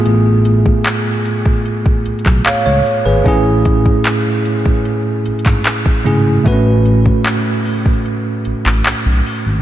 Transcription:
0.00 2.81 A2 medium
0.00 2.81 A3 medium
0.00 2.82 B3 medium
0.00 2.82 F4 medium
0.00 2.43 G#4 medium
0.06 0.71 A1 loud
0.06 closed hi-hat medium
0.45 closed hi-hat medium
0.66 kick medium
0.86 clap loud
0.86 closed hi-hat medium
1.25 closed hi-hat medium
1.46 kick medium
1.65 closed hi-hat medium
1.86 kick loud
2.06 2.14 B1 soft
2.06 closed hi-hat medium
2.19 closed hi-hat soft
2.26 2.42 B1 medium
2.26 kick loud
2.26 clap medium
2.32 closed hi-hat soft
2.46 2.65 C#5 medium
2.46 2.65 F5 medium
2.46 clap loud
2.46 closed hi-hat medium
2.66 2.82 C#2 medium
2.66 3.04 C#5 medium
2.86 closed hi-hat medium
3.06 3.22 G#1 medium
3.06 3.27 G#4 medium
3.06 3.44 B4 medium
3.24 3.90 A1 loud
3.24 6.01 A2 medium
3.24 6.01 A3 medium
3.24 6.02 C#4 medium
3.24 6.02 E4 medium
3.24 kick loud
3.24 closed hi-hat medium
3.28 6.03 G#4 medium
3.65 kick medium
3.65 closed hi-hat medium
3.86 kick medium
4.05 clap loud
4.05 closed hi-hat medium
4.45 closed hi-hat medium
4.66 kick medium
4.85 closed hi-hat medium
5.26 5.34 G#1 soft
5.26 closed hi-hat medium
5.39 closed hi-hat medium
5.46 5.62 G#1 loud
5.46 kick loud
5.46 clap medium
5.52 closed hi-hat soft
5.65 clap loud
5.65 closed hi-hat medium
5.86 kick loud
6.04 6.38 G#1 medium
6.04 6.45 C#3 medium
6.04 6.43 A3 medium
6.04 6.45 C#4 medium
6.04 6.46 E4 medium
6.04 6.46 G#4 medium
6.04 closed hi-hat medium
6.43 7.10 A1 loud
6.43 9.61 A2 medium
6.43 9.61 A3 medium
6.43 6.52 B3 medium
6.43 9.61 F#4 medium
6.43 kick loud
6.43 closed hi-hat medium
6.48 9.61 B4 medium
6.52 9.61 C#4 medium
6.86 closed hi-hat medium
7.06 kick medium
7.26 clap loud
7.26 closed hi-hat medium
7.66 open hi-hat medium
7.86 kick medium
8.06 closed hi-hat medium
8.45 8.54 A1 soft
8.45 closed hi-hat medium
8.66 8.82 A1 medium
8.66 clap medium
8.85 clap loud
8.85 closed hi-hat medium
9.06 9.22 B1 medium
9.26 open hi-hat medium
9.46 9.61 G#1 medium

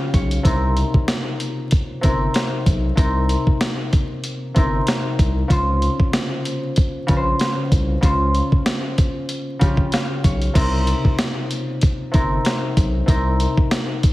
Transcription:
0.00 0.50 C#3 medium
0.00 0.49 C#4 medium
0.00 2.03 F4 medium
0.00 1.88 G4 loud
0.00 1.49 F5 medium
0.13 0.39 B1 medium
0.13 0.49 C#5 medium
0.13 kick medium
0.13 closed hi-hat medium
0.31 closed hi-hat medium
0.43 0.83 C2 loud
0.43 2.00 C3 medium
0.43 2.02 C4 medium
0.43 2.03 D#4 medium
0.43 2.04 A#4 medium
0.43 kick loud
0.43 closed hi-hat loud
0.77 closed hi-hat medium
0.94 kick medium
1.08 snare loud
1.08 closed hi-hat medium
1.40 closed hi-hat medium
1.71 kick loud
1.71 closed hi-hat loud
2.01 2.28 G1 medium
2.01 2.94 C3 medium
2.01 2.96 C4 medium
2.01 2.97 D#4 medium
2.01 2.98 A#4 medium
2.01 kick medium
2.01 closed hi-hat medium
2.34 snare loud
2.34 closed hi-hat medium
2.66 2.91 B1 loud
2.66 kick medium
2.66 closed hi-hat medium
2.95 3.36 C2 loud
2.95 4.53 C3 medium
2.95 4.55 C4 medium
2.95 4.56 D#4 medium
2.95 4.57 A#4 medium
2.95 kick loud
2.95 closed hi-hat loud
3.29 closed hi-hat medium
3.47 kick medium
3.61 snare loud
3.61 closed hi-hat medium
3.93 kick medium
3.93 closed hi-hat medium
4.24 closed hi-hat medium
4.54 4.81 G1 loud
4.54 5.55 C3 medium
4.54 5.54 C4 medium
4.54 7.27 D#4 medium
4.54 6.70 A#4 medium
4.54 kick medium
4.54 closed hi-hat medium
4.87 snare loud
4.87 closed hi-hat medium
5.19 5.44 C2 medium
5.19 kick medium
5.19 closed hi-hat medium
5.48 5.89 C#2 loud
5.48 7.06 C#3 medium
5.48 7.07 C#4 medium
5.48 7.09 F4 medium
5.48 7.13 C5 loud
5.48 kick loud
5.48 closed hi-hat loud
5.82 closed hi-hat medium
6.00 kick medium
6.13 snare loud
6.13 closed hi-hat loud
6.45 closed hi-hat medium
6.76 kick loud
6.76 closed hi-hat loud
7.07 7.34 A#1 medium
7.07 8.00 C#3 loud
7.07 8.02 C#4 medium
7.07 8.03 F4 medium
7.07 7.16 B4 medium
7.07 kick medium
7.07 closed hi-hat medium
7.17 8.04 C5 loud
7.39 snare loud
7.39 closed hi-hat medium
7.72 7.97 C2 medium
7.72 kick medium
7.72 closed hi-hat medium
8.01 8.41 C#2 loud
8.01 9.58 C#3 medium
8.01 9.60 C#4 medium
8.01 9.61 F4 medium
8.01 9.65 C5 loud
8.01 kick loud
8.01 closed hi-hat loud
8.35 closed hi-hat medium
8.52 kick medium
8.66 snare loud
8.66 closed hi-hat loud
8.98 kick loud
8.98 closed hi-hat medium
9.29 closed hi-hat loud
9.59 9.86 A#1 loud
9.59 10.61 C#3 medium
9.59 10.59 C#4 medium
9.59 12.14 F4 medium
9.59 11.98 G4 loud
9.59 kick medium
9.59 closed hi-hat medium
9.77 kick medium
9.92 11.60 F5 medium
9.92 snare loud
9.92 closed hi-hat medium
10.24 10.49 B1 medium
10.24 10.59 C#5 medium
10.24 kick medium
10.24 closed hi-hat medium
10.42 closed hi-hat medium
10.53 10.94 C2 loud
10.53 12.10 C3 medium
10.53 12.12 C4 medium
10.53 12.13 D#4 medium
10.53 12.14 A#4 medium
10.53 kick loud
10.53 closed hi-hat medium
10.53 crash medium
10.87 closed hi-hat medium
11.05 kick medium
11.19 snare loud
11.19 closed hi-hat loud
11.51 closed hi-hat medium
11.81 kick loud
11.81 closed hi-hat medium
12.11 12.39 G1 medium
12.11 13.05 C3 medium
12.11 13.07 C4 medium
12.11 13.08 D#4 medium
12.11 13.09 A#4 medium
12.11 kick medium
12.11 closed hi-hat medium
12.45 snare loud
12.45 closed hi-hat medium
12.77 13.02 B1 loud
12.77 kick medium
12.77 closed hi-hat medium
13.06 13.47 C2 loud
13.06 14.12 C3 medium
13.06 14.12 C4 medium
13.06 14.12 D#4 medium
13.06 14.12 A#4 medium
13.06 kick loud
13.06 closed hi-hat loud
13.40 closed hi-hat medium
13.57 kick medium
13.71 snare loud
13.71 closed hi-hat loud
14.03 kick medium
14.03 closed hi-hat medium

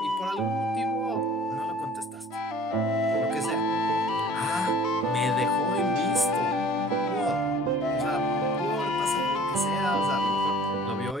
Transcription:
0.00 0.41 G3 medium
0.00 0.47 D4 soft
0.00 0.47 F4 soft
0.00 0.47 B4 medium
0.00 0.38 B5 medium
0.37 2.72 A2 medium
0.37 1.14 G5 medium
1.12 3.13 C4 soft
1.12 3.14 E4 soft
1.12 2.01 A5 medium
1.17 3.14 A4 soft
2.32 2.53 E4 soft
2.32 2.53 G5 medium
2.51 2.72 D4 soft
2.51 2.74 F5 medium
2.71 5.03 A2 medium
2.71 5.01 A2 medium
2.71 5.01 E3 medium
2.71 3.32 C4 medium
2.71 5.01 C4 medium
2.71 3.32 E5 medium
3.13 4.65 C4 soft
3.13 3.50 E4 soft
3.13 3.88 A4 soft
3.30 3.45 E4 medium
3.30 3.46 G5 medium
3.44 3.52 G4 soft
3.44 3.53 B5 medium
3.50 4.10 E4 medium
3.50 4.66 E4 soft
3.50 4.10 A5 medium
3.89 4.66 A4 medium
4.08 4.31 G4 medium
4.08 4.29 B5 medium
4.28 4.86 E4 medium
4.28 4.86 A5 medium
4.67 5.11 C4 soft
4.67 5.11 E4 soft
4.67 5.11 A4 medium
4.84 5.02 A4 medium
4.84 5.02 C6 medium
5.03 7.24 B2 medium
5.03 7.24 G3 medium
5.03 7.26 B3 medium
5.03 5.77 D4 medium
5.03 7.24 D4 medium
5.03 5.79 A5 medium
5.40 6.90 D4 soft
5.40 5.77 G4 soft
5.40 6.14 B4 medium
5.77 6.34 D4 medium
5.77 5.95 F4 medium
5.77 6.34 G5 medium
5.95 6.89 G4 soft
6.15 6.90 B4 medium
6.33 6.53 F4 medium
6.33 6.54 A5 medium
6.51 6.89 D4 medium
6.51 6.89 G5 medium
6.89 7.65 D4 soft
6.89 7.09 E4 medium
6.89 7.34 G4 soft
6.89 7.35 B4 medium
6.89 7.10 G5 medium
7.07 7.56 D4 medium
7.07 7.56 F5 medium
7.26 9.53 D2 medium
7.26 9.53 C3 medium
7.26 10.78 D3 medium
7.26 9.53 F4 medium
7.65 9.15 C4 soft
7.65 8.02 F4 soft
7.65 8.40 C5 medium
7.82 8.02 C4 medium
7.82 8.03 E5 medium
8.00 8.60 D4 medium
8.00 9.16 F4 soft
8.00 8.61 G5 medium
8.41 9.16 C5 medium
8.58 8.78 F4 medium
8.58 8.76 A5 medium
8.77 9.37 F4 medium
8.77 9.36 B5 medium
9.16 9.63 C4 soft
9.16 9.63 F4 soft
9.16 9.64 C5 medium
9.35 9.55 A4 medium
9.35 9.55 C6 medium
9.54 11.11 G2 medium
9.54 11.11 D3 medium
9.54 11.11 G3 medium
9.54 11.11 B3 medium
9.54 11.11 G4 medium
9.54 11.11 B5 medium
9.94 11.11 D4 soft
9.94 10.33 G4 soft
9.94 10.72 B4 soft
10.34 11.11 G4 soft
10.74 11.11 B4 medium

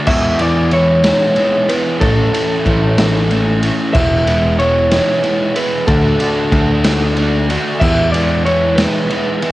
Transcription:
0.06 1.11 E2 loud
0.06 0.39 E3 medium
0.06 0.39 G#3 loud
0.06 0.40 B3 loud
0.06 0.40 E4 medium
0.06 0.41 E5 loud
0.06 kick loud
0.06 crash loud
0.39 0.72 E3 medium
0.39 0.71 G#3 medium
0.39 0.72 B3 medium
0.39 0.72 E4 loud
0.39 0.73 D5 loud
0.39 ride medium
0.71 1.03 E3 medium
0.71 1.03 G#3 medium
0.71 1.04 B3 medium
0.71 1.05 E4 loud
0.71 1.72 C#5 loud
0.71 ride medium
1.04 1.36 E3 medium
1.04 1.36 G#3 medium
1.04 1.37 B3 medium
1.04 1.37 E4 loud
1.04 snare loud
1.04 ride loud
1.36 1.68 E3 medium
1.36 1.68 G#3 medium
1.36 1.69 B3 medium
1.36 1.69 E4 medium
1.36 ride medium
1.68 2.00 E3 medium
1.68 1.99 G#3 medium
1.68 2.01 B3 medium
1.68 2.02 E4 medium
1.68 2.00 B4 medium
1.68 ride medium
2.00 2.27 A1 loud
2.00 2.32 A2 medium
2.00 2.32 E3 medium
2.00 2.32 A3 loud
2.00 2.33 C#4 loud
2.00 2.34 E4 loud
2.00 3.58 A4 medium
2.00 kick loud
2.00 ride loud
2.33 2.64 A2 medium
2.33 2.66 E3 medium
2.33 2.65 A3 loud
2.33 2.66 C#4 loud
2.33 2.66 E4 loud
2.33 ride medium
2.65 3.70 A1 loud
2.65 2.97 A2 medium
2.65 2.97 E3 medium
2.65 2.98 A3 medium
2.65 2.98 C#4 loud
2.65 2.98 E4 loud
2.65 kick medium
2.65 ride medium
2.98 3.29 A2 medium
2.98 3.30 E3 medium
2.98 3.30 A3 loud
2.98 3.30 C#4 loud
2.98 3.31 E4 loud
2.98 snare loud
2.98 ride loud
3.30 3.61 A2 medium
3.30 3.62 E3 medium
3.30 3.63 A3 medium
3.30 3.63 C#4 medium
3.30 3.63 E4 medium
3.30 ride medium
3.63 3.93 A2 medium
3.63 3.93 E3 medium
3.63 3.94 A3 medium
3.63 3.94 C#4 medium
3.63 3.94 E4 medium
3.63 ride medium
3.93 4.99 E1 medium
3.93 4.26 E3 medium
3.93 4.26 G#3 medium
3.93 4.28 B3 loud
3.93 4.27 E4 loud
3.93 4.58 E5 loud
3.93 kick loud
3.93 crash loud
4.27 4.58 E3 medium
4.27 4.59 G#3 loud
4.27 4.60 B3 loud
4.27 4.60 E4 loud
4.27 ride medium
4.59 4.90 E3 medium
4.59 4.91 G#3 medium
4.59 4.92 B3 medium
4.59 4.91 E4 medium
4.59 5.59 C#5 loud
4.59 ride medium
4.91 5.22 E3 medium
4.91 5.23 G#3 medium
4.91 5.24 B3 medium
4.91 5.23 E4 medium
4.91 snare loud
4.91 ride loud
5.23 5.54 E3 medium
5.23 5.55 G#3 medium
5.23 5.56 B3 medium
5.23 5.55 E4 medium
5.23 ride medium
5.55 5.86 E3 medium
5.55 5.86 G#3 medium
5.55 5.88 B3 medium
5.55 5.87 E4 medium
5.55 5.87 B4 medium
5.55 ride medium
5.87 6.14 D2 loud
5.87 6.19 D3 loud
5.87 6.19 A3 medium
5.87 6.20 D4 medium
5.87 6.21 F#4 loud
5.87 7.45 A4 medium
5.87 kick loud
5.87 ride loud
6.20 6.51 D3 loud
6.20 6.52 A3 medium
6.20 6.52 D4 loud
6.20 6.53 F#4 loud
6.20 ride medium
6.52 7.56 D2 loud
6.52 6.83 D3 medium
6.52 6.84 A3 medium
6.52 6.84 D4 medium
6.52 6.84 F#4 loud
6.52 kick medium
6.52 ride medium
6.84 7.16 D3 medium
6.84 7.17 A3 medium
6.84 7.17 D4 medium
6.84 7.17 F#4 loud
6.84 snare loud
6.84 ride loud
7.17 7.48 D3 medium
7.17 7.49 A3 medium
7.17 7.49 D4 medium
7.17 7.50 F#4 medium
7.17 ride medium
7.49 7.80 D3 medium
7.49 7.80 A3 medium
7.49 7.80 D4 medium
7.49 7.81 F#4 loud
7.49 ride medium
7.80 8.86 E2 loud
7.80 8.13 E3 loud
7.80 8.14 G#3 medium
7.80 8.14 B3 medium
7.80 8.15 E4 medium
7.80 8.11 E5 loud
7.80 kick loud
7.80 crash loud
8.12 8.45 E3 loud
8.12 8.46 G#3 medium
8.12 8.46 B3 loud
8.12 8.47 E4 loud
8.12 8.45 D5 loud
8.12 ride medium
8.45 8.78 E3 medium
8.45 8.78 G#3 medium
8.45 8.79 B3 medium
8.45 8.79 E4 loud
8.45 8.79 C#5 medium
8.45 ride medium
8.76 9.10 E3 medium
8.76 9.10 G#3 medium
8.76 9.11 B3 medium
8.76 9.11 E4 loud
8.76 9.52 B4 medium
8.76 snare loud
8.76 ride loud
9.10 9.42 E3 medium
9.10 9.42 G#3 medium
9.10 9.43 B3 medium
9.10 9.43 E4 medium
9.10 ride medium
9.42 9.52 E3 medium
9.42 9.52 G#3 medium
9.42 9.52 B3 medium
9.42 9.52 E4 medium
9.42 ride medium

